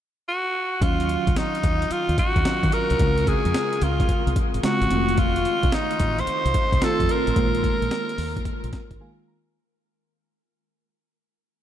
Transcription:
0.28 F#4
0.81 D#2 D#3 F#3 C#4 F4, kick, closed hi-hat
1.00 closed hi-hat
1.09 closed hi-hat
1.27 C#2, kick, closed hi-hat
1.36 D#4, snare, closed hi-hat
1.55 closed hi-hat
1.63 D#2, kick, closed hi-hat
1.82 closed hi-hat
1.91 F4, muted fingered electric bass stroke, closed hi-hat
2.09 D#2, closed hi-hat
2.18 F#4, kick, closed hi-hat
2.36 D#2, kick, closed hi-hat
2.45 D#3 F#3 C#4 F4, snare, closed hi-hat
2.63 D#3, kick, closed hi-hat
2.72 A#4, closed hi-hat
2.90 C2, closed hi-hat
2.99 C#2 C#3 G#3 C4 F4, kick, closed hi-hat
3.18 closed hi-hat
3.27 G#4, kick, closed hi-hat
3.45 F2, closed hi-hat
3.54 snare, closed hi-hat
3.73 closed hi-hat
3.81 C#2 F4, closed hi-hat
4.00 kick, closed hi-hat
4.09 muted fingered electric bass stroke, kick, closed hi-hat
4.27 C2, closed hi-hat
4.36 kick, closed hi-hat
4.54 G#1, closed hi-hat
4.63 C#3 G#3 C4 F4 F#4, muted fingered electric bass stroke, snare, closed hi-hat
4.81 G#1, closed hi-hat
4.90 F1 D#3 A3 C4 F4, closed hi-hat
5.09 closed hi-hat
5.18 F4, kick, closed hi-hat
5.36 closed hi-hat
5.45 closed hi-hat
5.63 C2, kick, closed hi-hat
5.72 D#4, snare, closed hi-hat
5.91 closed hi-hat
5.99 A1, kick, closed hi-hat
6.19 C5, closed hi-hat
6.27 muted fingered electric bass stroke, closed hi-hat
6.45 C2, closed hi-hat
6.54 kick, closed hi-hat
6.72 C2, kick, closed hi-hat
6.81 D#3 A3 C4 F4 A4, snare, closed hi-hat
7.00 F2, kick, closed hi-hat
7.09 A#4, closed hi-hat
7.27 A1, closed hi-hat
7.36 A#1 D#3 G#3 A#3 F4, kick, closed hi-hat
7.55 closed hi-hat
7.64 kick, closed hi-hat
7.82 A#1, closed hi-hat
7.91 snare, closed hi-hat
8.09 closed hi-hat
8.18 D#2, open hi-hat
8.36 kick, closed hi-hat
8.45 muted fingered electric bass stroke, kick, closed hi-hat
8.64 A#1, closed hi-hat
8.73 kick, snare, closed hi-hat
8.91 G#1, kick, closed hi-hat
9.00 D#3 G#3 A#3 F4 G#5
9.28 A#5

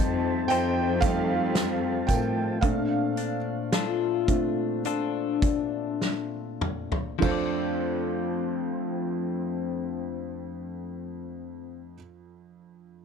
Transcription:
Already playing: F3 G3 A3 C4 D#4 A4 C5 A5
0.00 F2
0.48 F2 D#4 F4 A4 C5 G5, closed hi-hat, tambourine
1.01 G3 A3 D#4 A4 F5, kick, closed hi-hat, tambourine
1.55 snare, closed hi-hat, tambourine
2.07 A2 A#4 G5, kick, closed hi-hat, tambourine
2.61 A#2 A3 C4 D4 A4 F5, kick, closed hi-hat
3.17 D4, closed hi-hat
3.72 D4 F4 A4, snare, closed hi-hat
4.27 A3 C4 D4, kick, closed hi-hat
4.85 D4 F4 A4, closed hi-hat
5.42 kick, closed hi-hat
6.01 snare
6.61 mid tom
6.92 floor tom
7.19 F2 F3 D4 F4, kick, floor tom, crash
7.23 A3 C4 A4 C5
7.29 A4 D5

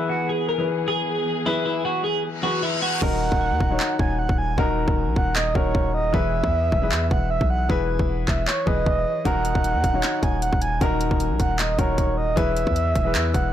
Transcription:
Already playing: E3 B3 E4 G#4 B4
0.09 F#4
0.29 G#4
0.49 A#4
0.58 E3 E4 G#4 B4
0.88 G#4
1.46 E3 E4 G#4 B4
1.65 E4
1.85 F#4
2.04 G#4
2.24 reverse cymbal
2.42 E3 E4 F#4 G#4 B4
2.63 E4
2.82 F#4
3.01 D#1 D#3 D#4 F#4 A#4 F#5, kick, crash
3.32 D#1, kick
3.51 D#2
3.60 D#1, kick
3.70 D#3 D#4 F#4 C#5
3.80 clap
3.99 D#1 G#5, kick
4.19 F#5
4.29 D#1, kick
4.38 G#5
4.57 D#1 D#3 D#4 F#4 A#4, kick
4.88 D#1, kick
5.07 A#1
5.16 D#1 F#5, kick
5.36 D#5, clap
5.54 D#1 D#3 D#4 F#4 A#4 C#5, kick
5.75 D#1, kick
5.94 D#5
6.13 E1 E3 E4 G#4 B4 E5, kick
6.44 E2, kick
6.72 E1, kick
6.82 E3 E4 G#4 B4
6.92 E2, clap
7.11 E1 F#5, kick
7.30 E5
7.41 B1, kick
7.50 F#5
7.69 E1 E3 E4 G#4 B4, kick
7.99 E1, kick
8.28 E1 E5, kick, clap
8.47 C#5, clap
8.66 E1 E3 E4 G#4 B4 D#5, kick
8.86 E1, kick
9.25 D#1 D#3 D#4 F#4 A#4 F#5, kick, closed hi-hat
9.45 closed hi-hat
9.55 D#1, kick
9.64 closed hi-hat
9.75 D#2
9.84 D#1, kick, closed hi-hat
9.93 D#3 D#4 F#4 C#5
10.03 clap, closed hi-hat
10.23 D#1 G#5, kick, closed hi-hat
10.42 F#5, closed hi-hat
10.53 D#1, kick
10.62 G#5, closed hi-hat
10.81 D#1 D#3 D#4 F#4 A#4, kick, closed hi-hat
11.01 closed hi-hat
11.11 D#1, kick
11.20 closed hi-hat
11.30 A#1
11.40 D#1 F#5, kick, closed hi-hat
11.59 D#5, clap, closed hi-hat
11.78 D#1 D#3 D#4 F#4 A#4 C#5, kick, closed hi-hat
11.98 D#1, kick, closed hi-hat
12.18 D#5
12.36 E1 E3 E4 G#4 B4 E5, kick, closed hi-hat
12.57 closed hi-hat
12.67 E2, kick
12.76 closed hi-hat
12.95 E1, kick, closed hi-hat
13.05 E3 E4 G#4 B4
13.15 E2, clap, closed hi-hat
13.34 E1 F#5, kick, closed hi-hat

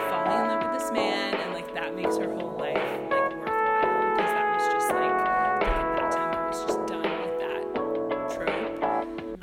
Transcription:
Already playing: F#1 D3 A3 B3 D4 E4 A4 C#5
0.09 closed hi-hat
0.25 A1, kick, closed hi-hat
0.45 closed hi-hat
0.61 kick, closed hi-hat
0.81 closed hi-hat
0.96 B1 B3 D4 E4 A4 C#5, kick, closed hi-hat
1.16 closed hi-hat
1.33 snare, closed hi-hat
1.52 closed hi-hat
1.69 closed hi-hat
2.02 F#1 E3 A3 B3 E4 F#4 A4 B4 G#5, kick, closed hi-hat
2.23 closed hi-hat
2.40 closed hi-hat
2.59 C#2, closed hi-hat
2.76 snare, closed hi-hat
2.95 closed hi-hat
3.11 E1 C#5, closed hi-hat
3.31 closed hi-hat
3.47 A4, kick, closed hi-hat
3.66 closed hi-hat
3.82 F#1 A3 E4 F#4 G#4 B4, kick, closed hi-hat
4.02 closed hi-hat
4.18 G#4, snare, closed hi-hat
4.38 closed hi-hat
4.54 closed hi-hat
4.88 F#1 A3 E4 F#4 G#4 B4, kick, closed hi-hat
5.09 closed hi-hat
5.26 closed hi-hat
5.45 C#2, closed hi-hat
5.61 E4, snare, closed hi-hat
5.81 closed hi-hat
5.97 E1, kick, closed hi-hat
6.16 closed hi-hat
6.33 kick, closed hi-hat
6.52 closed hi-hat
6.68 F#1 A3 E4 F#4 G#4 B4, kick, closed hi-hat
6.88 closed hi-hat
7.04 snare, closed hi-hat
7.23 closed hi-hat
7.40 closed hi-hat
7.74 B1 D3 B3 D4 E4 A4 C#5, kick, closed hi-hat
7.95 closed hi-hat
8.11 D4 E4 A4 C#5, closed hi-hat
8.30 F#1, closed hi-hat
8.47 snare, closed hi-hat
8.67 closed hi-hat
8.82 A1 D4 E4 A4 C#5, closed hi-hat
9.02 closed hi-hat
9.18 kick, closed hi-hat

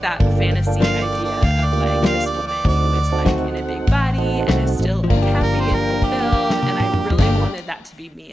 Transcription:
Already playing: A1 D#4 C5 D5 F#5
0.20 G1 A#3 D4 F4 A4 F5 G5, kick, ride
0.51 ride
0.67 A#3 D4 F4 A4
0.80 F3 A#3 D4 F4 F5, snare, ride
1.03 D5
1.12 ride
1.24 D5
1.42 D2 F5, kick, ride
1.65 D5
1.72 A#3 D4 F4 G4, ride
1.85 D5
2.03 F3 A#3 D4 F4 F5, snare, ride
2.26 D5
2.34 ride
2.47 D5
2.64 D2 C4 D#4 F#4 A4 C5 D5 F#5, kick, ride
2.95 ride
3.12 C4 D#4 F#4 A4
3.25 D#3 A3 C4 F#4, kick, snare, ride
3.57 ride
3.87 A1, kick, ride
4.18 C4 D#4 F#4 A4, ride
4.48 C2 D#3 A3 C4 F#4, snare, ride
4.79 A1, ride
5.04 F3
5.09 G1 A#3 D4 F4 A#4 F5 G5, kick, crash
5.17 D4
5.22 G4
5.41 A#4, kick, crash
5.59 C5, crash
5.72 A#4, kick, crash
5.88 crash
6.02 G4, kick, crash
6.19 crash
6.33 kick, crash
6.50 snare
6.63 high tom
6.80 mid tom
6.94 mid tom
7.10 F3, floor tom
7.18 G1 A#3 D4 F4 G4 A4 A#4 F5 G5, kick, snare, crash
7.26 D4
7.31 G4

